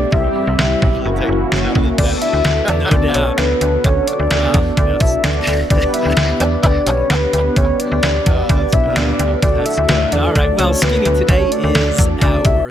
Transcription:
0.00 0.14 D5 medium
0.12 0.29 C2 loud
0.12 1.03 G3 medium
0.12 1.03 C4 medium
0.12 1.03 E4 medium
0.12 1.03 G4 medium
0.12 0.35 E5 loud
0.12 kick loud
0.35 1.24 E5 medium
0.47 0.55 C2 loud
0.59 0.75 C2 loud
0.59 snare loud
0.82 0.98 B1 loud
0.82 kick loud
1.05 1.22 F#1 loud
1.05 1.96 A#3 medium
1.05 1.97 C#4 medium
1.05 1.96 E4 medium
1.05 1.97 F#4 medium
1.28 1.45 F#1 loud
1.52 1.68 F#1 loud
1.52 snare loud
1.75 1.92 C#2 medium
1.75 kick medium
1.98 2.15 D2 loud
1.98 5.66 D4 medium
1.98 5.66 A4 medium
1.98 2.09 D5 loud
1.98 kick loud
1.98 closed hi-hat medium
1.98 crash medium
2.22 2.65 E5 loud
2.22 closed hi-hat medium
2.33 2.41 D2 medium
2.45 2.61 D2 loud
2.45 snare loud
2.45 closed hi-hat medium
2.68 2.84 E2 loud
2.68 2.90 D5 loud
2.68 closed hi-hat medium
2.91 3.08 D2 loud
2.91 3.16 D5 loud
2.91 kick medium
2.91 closed hi-hat medium
3.14 3.31 B1 medium
3.14 3.40 C#5 loud
3.14 closed hi-hat medium
3.38 3.54 D2 loud
3.38 3.61 B4 loud
3.38 snare loud
3.38 closed hi-hat medium
3.61 3.77 D2 loud
3.61 3.86 B4 medium
3.61 closed hi-hat medium
3.84 4.01 D2 loud
3.84 4.09 C#5 loud
3.84 kick loud
3.84 closed hi-hat medium
4.07 4.77 D5 loud
4.07 closed hi-hat medium
4.19 4.27 D2 loud
4.31 4.47 D2 loud
4.31 snare loud
4.31 closed hi-hat medium
4.54 4.70 E2 loud
4.54 kick medium
4.54 closed hi-hat medium
4.77 4.94 D2 loud
4.77 5.02 D5 loud
4.77 kick medium
4.77 closed hi-hat medium
5.00 5.17 B1 medium
5.00 5.25 E5 loud
5.00 kick loud
5.00 closed hi-hat medium
5.24 5.40 D2 loud
5.24 5.59 D5 loud
5.24 snare loud
5.24 closed hi-hat medium
5.47 5.63 D2 loud
5.47 closed hi-hat medium
5.70 5.87 D2 loud
5.70 9.38 B3 medium
5.70 9.38 D4 medium
5.70 9.38 G4 medium
5.70 9.38 B4 medium
5.70 5.95 D5 loud
5.70 kick loud
5.70 closed hi-hat medium
5.94 6.42 E5 loud
5.94 closed hi-hat medium
6.05 6.13 D2 loud
6.17 6.33 D2 loud
6.17 snare loud
6.17 closed hi-hat medium
6.40 6.56 E2 medium
6.40 6.63 D5 loud
6.40 closed hi-hat medium
6.63 6.80 D2 loud
6.63 6.88 D5 loud
6.63 kick medium
6.63 closed hi-hat medium
6.87 7.03 B1 medium
6.87 7.12 C#5 medium
6.87 closed hi-hat medium
7.10 7.26 D2 loud
7.10 7.33 B4 medium
7.10 snare loud
7.10 closed hi-hat medium
7.33 7.49 D2 loud
7.33 7.58 B4 medium
7.33 closed hi-hat medium
7.56 7.73 D2 loud
7.56 7.82 C#5 loud
7.56 kick loud
7.56 closed hi-hat medium
7.80 8.50 D5 loud
7.80 closed hi-hat medium
7.92 8.00 D2 loud
8.03 8.19 D2 loud
8.03 snare loud
8.03 closed hi-hat medium
8.26 8.43 E2 medium
8.26 kick loud
8.26 closed hi-hat medium
8.49 8.66 D2 loud
8.49 8.75 D5 loud
8.49 kick medium
8.49 closed hi-hat medium
8.72 8.89 B1 medium
8.72 8.98 E5 loud
8.72 kick loud
8.72 closed hi-hat medium
8.96 9.12 D2 loud
8.96 9.31 D5 loud
8.96 snare loud
8.96 closed hi-hat medium
9.19 9.36 D2 loud
9.19 closed hi-hat medium
9.42 9.59 D2 loud
9.42 12.65 A3 medium
9.42 12.65 D4 medium
9.42 12.65 F#4 medium
9.42 12.65 A4 medium
9.42 9.67 D5 loud
9.42 kick loud
9.42 closed hi-hat medium
9.66 10.14 E5 loud
9.66 closed hi-hat medium
9.77 9.86 D2 loud
9.89 10.05 D2 loud
9.89 snare loud
9.89 closed hi-hat medium
10.12 10.29 E2 medium
10.12 10.35 D5 medium
10.12 closed hi-hat medium
10.35 10.52 D2 loud
10.35 10.60 D5 loud
10.35 kick medium
10.35 closed hi-hat medium
10.59 10.75 C#2 medium
10.59 10.84 C#5 medium
10.59 closed hi-hat medium
10.82 10.98 D2 loud
10.82 11.05 B4 medium
10.82 snare loud
10.82 closed hi-hat medium
11.05 11.22 D2 loud
11.05 11.30 B4 medium
11.05 closed hi-hat medium
11.29 11.45 D2 loud
11.29 11.53 C#5 loud
11.29 kick loud
11.29 closed hi-hat medium
11.52 12.21 D5 loud
11.52 closed hi-hat medium
11.63 11.72 D2 medium
11.75 11.91 D2 loud
11.75 snare loud
11.75 closed hi-hat medium
11.98 12.15 E2 loud
11.98 kick loud
11.98 closed hi-hat medium
12.21 12.38 D2 loud
12.21 12.47 D5 loud
12.21 kick medium
12.21 closed hi-hat medium
12.45 12.61 C#2 medium
12.45 12.65 E5 loud
12.45 kick loud
12.45 closed hi-hat medium

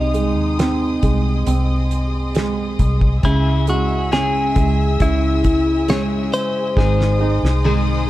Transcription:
0.00 0.37 C2 medium
0.00 3.19 C3 medium
0.00 2.31 D#4 medium
0.00 3.19 G#4 medium
0.00 3.20 D#5 medium
0.00 3.20 C6 medium
0.00 3.19 D#6 medium
0.14 1.02 G#3 soft
0.14 closed hi-hat soft
0.37 0.99 D#2 medium
0.59 1.45 C4 soft
0.59 snare medium
0.59 closed hi-hat medium
1.03 1.44 C2 medium
1.03 2.34 G#3 soft
1.03 kick medium
1.03 closed hi-hat medium
1.46 2.75 C2 medium
1.46 3.19 C4 soft
1.46 closed hi-hat medium
1.91 closed hi-hat soft
2.35 3.21 G#3 soft
2.35 snare medium
2.35 closed hi-hat medium
2.79 3.21 C2 medium
2.79 kick medium
2.79 closed hi-hat medium
3.01 kick medium
3.23 4.52 C#2 medium
3.23 3.67 C#3 medium
3.23 4.11 C#3 medium
3.23 3.68 G#3 medium
3.23 3.68 C#4 medium
3.23 3.68 E4 medium
3.23 3.65 E4 medium
3.23 8.10 G#4 medium
3.23 3.66 G#4 medium
3.23 6.73 E5 medium
3.23 6.73 G#5 medium
3.23 6.73 E6 medium
3.23 kick loud
3.23 closed hi-hat medium
3.67 4.54 G#3 soft
3.67 4.11 C#4 soft
3.67 4.12 E4 soft
3.67 4.13 F#4 medium
3.67 4.12 G#4 soft
3.67 closed hi-hat medium
4.11 4.56 C#3 medium
4.11 4.99 C#3 soft
4.11 4.56 G#3 medium
4.11 4.56 C#4 medium
4.11 4.55 E4 medium
4.11 5.03 G#4 medium
4.11 4.54 G#4 medium
4.11 snare medium
4.11 closed hi-hat medium
4.55 4.97 C#2 medium
4.55 5.87 G#3 soft
4.55 4.99 C#4 soft
4.55 5.00 E4 soft
4.55 5.00 G#4 medium
4.55 kick medium
4.55 closed hi-hat medium
4.99 6.29 C#2 medium
4.99 6.73 C#3 medium
4.99 5.44 G#3 medium
4.99 5.44 C#4 medium
4.99 5.44 E4 medium
4.99 5.92 E4 medium
4.99 5.42 G#4 medium
4.99 kick medium
4.99 closed hi-hat medium
5.44 5.88 C#4 soft
5.44 5.88 E4 soft
5.44 5.88 G#4 medium
5.44 kick medium
5.44 closed hi-hat medium
5.88 6.76 C#3 medium
5.88 6.74 G#3 soft
5.88 6.77 G#3 medium
5.88 6.77 C#4 medium
5.88 6.77 E4 medium
5.88 6.78 G#4 medium
5.88 6.02 C#5 medium
5.88 snare medium
5.88 closed hi-hat medium
6.33 8.10 C5 medium
6.33 closed hi-hat medium
6.76 7.39 G#1 medium
6.76 7.21 G#2 medium
6.76 7.21 D#3 medium
6.76 7.64 G#3 medium
6.76 7.21 G#3 medium
6.76 7.21 C4 medium
6.76 7.20 D#4 medium
6.76 7.19 G#4 medium
6.76 8.10 D#5 medium
6.76 8.10 C6 medium
6.76 8.10 D#6 medium
6.76 kick medium
6.76 snare soft
7.01 snare soft
7.20 7.64 G#3 soft
7.20 7.64 C4 soft
7.20 8.08 D#4 medium
7.20 7.65 D#4 soft
7.20 7.65 G#4 soft
7.43 8.09 C2 medium
7.43 snare soft
7.64 8.09 G#2 medium
7.64 8.09 D#3 medium
7.64 8.09 G#3 loud
7.64 8.10 G#3 soft
7.64 8.09 C4 medium
7.64 8.08 D#4 medium
7.64 8.07 G#4 medium
7.64 high tom medium

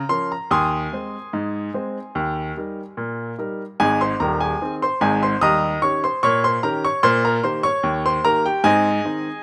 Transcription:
0.09 0.32 F3 medium
0.09 0.33 C#4 medium
0.09 0.33 A#4 medium
0.09 0.30 C6 loud
0.32 0.52 A#5 medium
0.51 0.86 D#2 loud
0.51 3.35 G#5 medium
0.51 3.35 C6 medium
0.51 2.81 D#6 loud
0.93 1.15 G#3 soft
0.93 1.16 C4 soft
0.93 1.16 C5 medium
1.33 1.68 G#2 medium
1.74 1.97 G#3 medium
1.74 1.97 C4 medium
1.74 1.97 C5 medium
2.15 2.50 D#2 loud
2.57 2.79 G3 medium
2.57 2.80 D#4 soft
2.57 2.80 A#4 soft
2.97 3.32 A#2 medium
3.38 3.61 G3 medium
3.38 3.61 D#4 soft
3.38 3.62 A#4 medium
3.80 4.12 G#1 loud
3.80 4.12 G#2 loud
3.80 3.99 G#4 medium
3.80 4.00 G#5 loud
4.01 4.20 C5 medium
4.01 4.21 C6 loud
4.20 4.53 D#1 medium
4.20 4.52 D#2 medium
4.20 4.40 A#4 medium
4.20 4.40 A#5 medium
4.41 4.60 G#4 medium
4.41 4.73 G#5 medium
4.61 4.84 D#3 medium
4.61 4.84 C4 medium
4.61 4.83 G#4 medium
4.82 5.01 C5 medium
4.82 5.02 C6 loud
5.01 5.34 G#1 loud
5.01 5.33 G#2 loud
5.01 5.20 G#4 medium
5.01 5.21 G#5 loud
5.23 5.41 C5 medium
5.23 5.42 C6 medium
5.41 5.76 D#2 loud
5.41 5.65 G3 medium
5.41 5.80 D#5 medium
5.41 5.80 A#5 loud
5.41 5.80 D#6 loud
5.82 6.04 D#3 medium
5.82 6.05 C#4 medium
5.82 6.05 G4 medium
5.82 6.01 C#5 medium
5.82 6.02 C#6 loud
6.04 6.22 C5 medium
6.04 6.23 C6 medium
6.23 6.57 A#2 loud
6.23 6.42 C#5 loud
6.23 6.43 C#6 loud
6.44 6.63 C5 medium
6.44 6.63 C6 loud
6.63 6.85 D#3 medium
6.63 6.85 C#4 medium
6.63 6.86 G4 medium
6.63 6.82 A#4 medium
6.63 6.83 A#5 loud
6.85 7.03 C#5 medium
6.85 7.04 C#6 loud
7.03 7.37 A#2 loud
7.03 7.23 C5 medium
7.03 7.23 C6 loud
7.25 7.43 A#4 medium
7.25 7.44 A#5 loud
7.43 7.66 D#3 medium
7.43 7.66 A#3 medium
7.43 7.66 G4 medium
7.43 7.63 C5 medium
7.43 7.64 C6 medium
7.63 8.02 C#5 medium
7.63 8.02 C#6 loud
7.83 8.18 D#2 loud
8.06 8.24 C5 medium
8.06 8.25 C6 loud
8.25 8.47 D#3 medium
8.25 8.47 A#3 medium
8.25 8.45 G4 medium
8.25 8.43 A#4 loud
8.25 8.44 A#5 loud
8.46 8.64 G4 medium
8.46 8.65 G5 loud
8.64 8.98 G#2 loud
8.64 8.88 C4 medium
8.64 9.42 G#4 medium
8.64 9.42 D#5 medium
8.64 9.42 G#5 loud
9.05 9.27 D#3 medium
9.05 9.27 C4 medium
9.05 9.28 D#4 medium

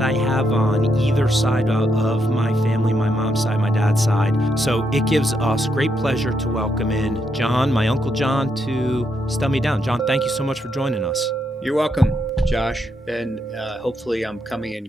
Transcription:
0.00 9.97 D2 medium
0.00 9.99 A2 medium
0.00 10.02 D3 medium
0.00 10.02 F4 medium
0.00 4.85 C5 medium
0.00 9.98 C5 medium
0.00 2.67 F5 medium
2.36 10.02 G5 medium
4.52 10.00 A#4 medium
9.98 14.72 D2 medium
9.98 14.72 A2 medium
9.98 14.72 C5 medium

